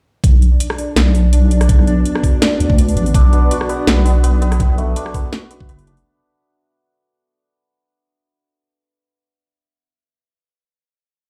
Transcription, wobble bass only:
0.24 B1
0.96 B1
1.69 B1
2.60 D2
2.96 A1
3.14 B1
3.87 B1
4.60 B1
5.69 F#1

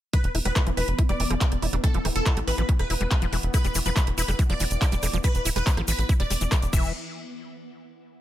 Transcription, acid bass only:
0.13 E3
0.35 E4
0.45 G3
0.56 E3
0.67 F3
0.77 E3
0.99 E4
1.09 G3
1.20 E3
1.31 F3
1.41 E3
1.62 E4
1.73 G3
1.84 E3
1.94 F3
2.05 E3
2.26 E4
2.37 G3
2.48 E3
2.58 F3
2.69 E3
2.90 E4
3.01 G3
3.11 E3
3.22 F3
3.33 E3
3.54 E4
3.65 G3
3.75 E3
3.86 F3
3.96 E3
4.18 E4
4.28 G3
4.39 E3
4.50 F3
4.60 E3
4.82 E4
4.92 G3
5.03 E3
5.13 F3
5.24 E3
5.45 E4
5.56 G3
5.67 E3
5.77 F3
5.88 E3
6.09 E4
6.20 G3
6.30 G3
6.41 E3
6.52 E3
6.73 E3

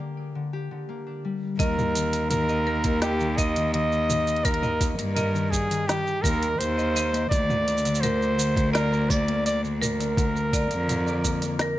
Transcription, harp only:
Already playing: D3 D4 D5
0.00 A#3
0.35 D3
0.53 G4
0.71 D3
0.89 A#3
1.07 D4
1.25 G3
1.60 D#3
1.95 D#3
2.31 D#3
2.49 D#5
2.67 A#3
2.85 A#3
3.20 D#3
3.39 D#4
3.56 D#3
3.74 D#3
4.10 D#3
4.45 D#3
4.63 D#5
4.81 A#3
4.99 A#3
5.34 D#3
5.52 D#4
5.70 D#3
5.88 D#3
6.24 D#3
6.60 D#3
6.78 D#5
6.95 A#3
7.13 A#3
7.49 D3
7.67 D4
7.85 D3
8.03 D3
8.38 D3
8.74 D3
8.92 D5
9.11 A#3
9.28 A#3
9.64 D3
9.82 D4
9.99 D3
10.17 D3
10.53 D3
10.88 D3
11.06 D5
11.24 A#3
11.42 A#3

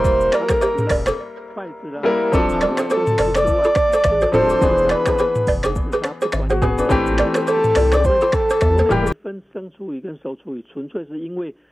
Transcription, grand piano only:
Already playing: G3 A#3 E4 A#4
2.03 G3 A#3 E4 A#4
2.32 F3 C4 D4 A4
4.32 F3 C4 D4 A4
4.60 E3 B3 D4 G#4
6.50 F#4
6.62 B3 G#4
6.78 D4 B4
6.89 E3 A3 C4 G4
8.89 E3 G3 A#3 G4

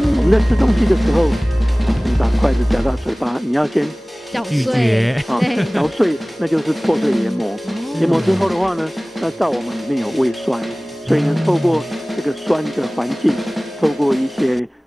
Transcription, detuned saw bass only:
0.04 A#1
0.31 A#1
0.59 A#1
1.51 A#1
1.79 A#1
2.06 A#1
2.61 A#1
2.71 F1
2.89 C#2

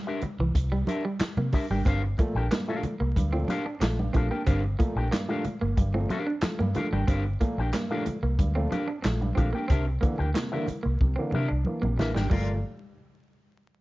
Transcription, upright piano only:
1.86 G2
2.19 A#2 F3 A3
2.36 F3 A3
2.51 G2
2.68 A#2 F3 A3
2.83 F3 A3
3.16 G2
3.33 A#2 F3 A3
3.49 F3 A3
3.81 F3 A3
3.99 G2
4.14 F3 A3
4.47 G2
4.79 A#2 F3 A3
4.96 F3 A3
5.11 G2
5.28 A#2 F3 A3
5.44 F3 A3
5.77 G2
5.93 A#2 F3 A3
6.10 F3 A3
6.43 F3 A3
6.60 G2
6.75 F3 A3
7.08 G2
7.40 A#2 F3 A3
7.59 F3 A3
7.74 G2
7.90 A#2 F3 A3
8.06 F3 A3
8.39 G2
8.56 A#2 F3 A3
8.71 F3 A3
9.04 F3 A3
9.21 G2
9.36 F3 A3
9.70 C3
10.02 D3 E3 A#3
10.19 E3 A#3
10.35 C3
10.52 D3 E3 A#3
10.68 E3 A#3
11.01 C3
11.18 D3 E3 A#3
11.34 E3 A#3
11.66 E3 A#3
11.84 C3
11.99 E3 A#3
12.32 A#2 F3 A3

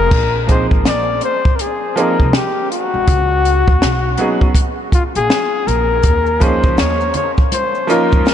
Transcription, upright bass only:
0.12 A#1
0.72 G#1
0.86 A#1
2.20 C2
2.94 G#1
3.08 C#2
3.68 D#2
3.82 B1
5.16 A#1
5.67 A#1
6.04 D#2
6.64 C#2
6.78 D#2
8.13 F2

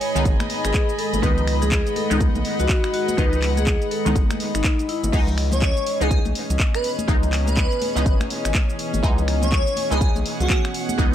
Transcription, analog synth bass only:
0.16 C#2
0.25 G#1
0.65 G#1
1.13 G#1
1.23 C#2
2.11 C#2
2.35 B1
2.60 C#2
3.18 C#2
4.06 C#2
4.16 G#1
4.55 G#1
5.03 G#1
5.13 C#2
6.01 C#2
6.25 B1
6.50 C#2
7.08 C#2
7.96 C#2
8.06 G#1
8.45 G#1
8.94 G#1
9.03 C#2
9.91 C#2
10.16 B1
10.40 C#2
10.99 C#2

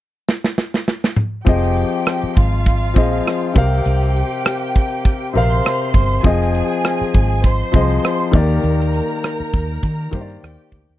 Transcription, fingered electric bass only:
1.47 F1
2.23 muted fingered electric bass stroke
2.37 G#1
2.96 A#1
3.56 C2
3.86 C2
5.35 A#1
5.94 G1
6.25 F1
7.01 muted fingered electric bass stroke
7.15 G#1
7.74 C2
8.34 D#2
8.64 D#2
9.40 muted fingered electric bass stroke
9.54 D#2
9.83 D#3
10.13 G2
10.43 D#2
10.72 D2
10.89 D#2

